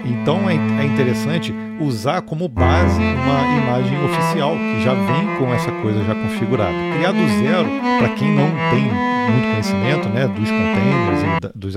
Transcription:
\new Staff \with { instrumentName = "Cello" } { \clef bass \time 3/4 \key g \mixolydian \tempo 4 = 81 << { a2~ a8 r8 | f,16 g16 a16 c'16 b16 a16 g16 f16 e16 g16 a8 | g16 e16 f16 e16 f16 g16 a8 g16 f8 e16 | a16 gis16 a16 cis'16 b16 a16 gis16 fis16 e16 gis16 b8 |
a8 g16 f16 g8 a8 g16 f16 d16 e16 | } \\ { a,4. r4. | r2. | r2. | r2. |
r2. | } >> }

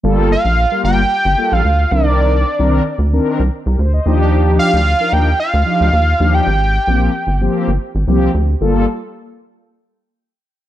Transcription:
<<
  \new Staff \with { instrumentName = "Analog synth lead" } { \time 4/4 \key g \minor \tempo 4 = 112 r8 f''4 g''4~ g''16 f''8. d''8~ | d''4. r2 r8 | r8 f''4 g''8 f''4.~ f''16 g''16~ | g''4.~ g''16 r2 r16 |
r1 | }
  \new Staff \with { instrumentName = "Analog polysynth" } { \time 4/4 \key g \minor << { r1 | r2 r8. <g' bes'>16 c''16 <c'' ees''>8 r16 | r1 | r1 |
r1 | } \\ { <g bes f' a'>8 r8. <g bes f' bes'>8 r8. <g bes f' a'>8 r8 <d ees c' d' bes'>8~ | <d ees c' d' bes'>8 r16 <ees c' d' bes'>8 r8 <ees c' d' bes'>8 r4 r16 <f d' ees' g'>8~ | <f d' ees' g'>4 r16 <f d' ees' bes'>8 r8. <f d' ees' g'>8 r8 <f d' ees' g'>8 | r8. <f bes c' g'>8 r8 <f bes c' g'>8 r8. <f bes c' g'>8 r8 |
<g bes f' a'>8 r2. r8 | } >> }
  \new Staff \with { instrumentName = "Analog synth bass" } { \clef bass \time 4/4 \key g \minor g,,8. bes,,8 r16 g,,8 r16 g,,16 r16 bes,,16 d,8 c,8~ | c,8. c,8 r16 d,8 r16 c,16 r16 c,16 d,8 ees,8~ | ees,8. d,8 r16 ees,8 r16 d,16 r16 d,16 ees,8 ees,8 | aes,,8. bes,,8 r16 g,,8 r16 g,,16 r16 aes,,16 c,8 d,8 |
g,,8 r2. r8 | }
>>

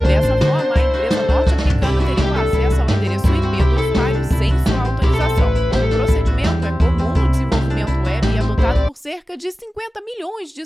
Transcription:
<<
  \new Staff \with { instrumentName = "Lead electric guitar" } { \time 5/4 \key c \lydian \tempo 4 = 169 c''1 r4 | g'8 fis'8 g'8 a'4 r4. fis'4 | g'8 a'4 r2 r8 g'16 a'8. | b'4 c''16 a'4 r2 r8. |
r1 c''16 d''8. | }
  \new Staff \with { instrumentName = "Koto" } { \time 5/4 \key c \lydian d'8 d'8 fis'8 d'8 e'8 fis'8 a'8 d'8 fis'8 d'8 | e'8 e'8 g'8 d'8 e'8 fis'8 g'8 c'8 e'8 c'8 | e'8 e'8 g'8 d'8 e'8 fis'8 g'8 c'8 e'8 c'8 | e'8 e'8 g'8 d'8 e'8 fis'8 g'8 c'8 e'8 c'8 |
e'8 e'8 g'8 d'8 e'8 fis'8 g'8 c'8 e'8 c'8 | }
  \new Staff \with { instrumentName = "Fretless electric bass" } { \clef bass \time 5/4 \key c \lydian d,8 a,,8 d8 r2. c,8 | c,4 c,4 c,4 g,4 g,4 | c,4 c,4 c,4 a,,4 b,,4 | a,,4 a,,4 a,,4 e,4 e,4 |
c,4 c,4 c,4 a,,4 a,,4 | }
  \new DrumStaff \with { instrumentName = "Drums" } \drummode { \time 5/4 <hh bd>8 hh8 <hh sn>8 hh8 <hh bd>8 hh8 <hh sn>8 <hh bd>8 \tuplet 3/2 { <bd sn>8 sn8 tomfh8 } | <cymc bd>8 hh8 <hh sn>8 hh8 <hh bd>8 <hh bd>8 <hh sn>8 hh8 <hh bd sn>8 hh8 | <hh bd>8 hh8 <hh sn>8 hh8 <hh bd>8 <hh bd>8 <hh sn>8 hh8 <hh bd sn>8 hh8 | <hh bd>8 hh8 <hh sn>8 <hh sn>8 <hh bd>8 <hh bd>8 <hh sn>8 hh8 <hh bd>8 hh8 |
<hh bd>8 hh8 <hh sn>8 hh8 hh8 hh8 <hh sn>8 <hh sn>8 <hh bd>8 <hh bd>8 | }
>>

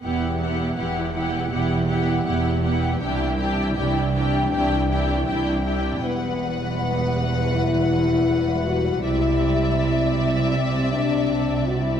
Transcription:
<<
  \new Staff \with { instrumentName = "Violin section" } { \time 4/4 \key e \minor \tempo 4 = 80 r1 | r1 | fis''1 | e''1 | }
  \new Staff \with { instrumentName = "Violin section" } { \time 4/4 \key e \minor <g' fis''>8 <g' fis''>8 <g' fis''>8 <g' fis''>8 <g' fis''>8 <g' fis''>8 <g' fis''>8 <g' fis''>8 | <g' g''>8 <g' g''>8 <g' g''>8 <g' g''>8 <g' g''>8 <g' g''>8 <g' g''>8 <g' g''>8 | b'1 | d''1 | }
  \new Staff \with { instrumentName = "French horn section" } { \time 4/4 \key e \minor <g g'>1 | <e d'>2.~ \tuplet 3/2 { <e d'>8. d'16 c'8 } | b2 e'4. fis'8 | e'2 c'8 d'8~ \tuplet 3/2 { d'8. fis'16 e'8 } | }
  \new Staff \with { instrumentName = "Viola section" } { \time 4/4 \key e \minor <b e'>8 <b e'>8 <b e'>8 <b e'>8 <b e'>8 <b e'>8 <b e'>8 <b e'>8 | <d' e'>8 <d' e'>8 <d' e'>8 <d' e'>8 <d' e'>8 <d' e'>8 <d' e'>8 <d' e'>8 | g1~ | g1 | }
  \new Staff \with { instrumentName = "Cello section" } { \clef bass \time 4/4 \key e \minor e,4 e,4 e,4 e,4 | c,4 c,4 c,4 c,4 | e,1 | c1 | }
  \new Staff \with { instrumentName = "Double bass section" } { \clef bass \time 4/4 \key e \minor e,,4 e,,4 e,,4 e,,4 | c,4 c,4 c,4 c,4 | e,,1 | c,1 | }
>>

